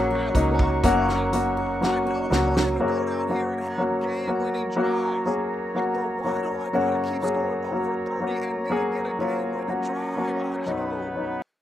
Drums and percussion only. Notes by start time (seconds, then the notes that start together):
0.35 kick, closed hi-hat
0.59 kick
0.84 kick, closed hi-hat
1.09 snare
1.33 closed hi-hat
1.83 snare
2.32 snare
2.57 snare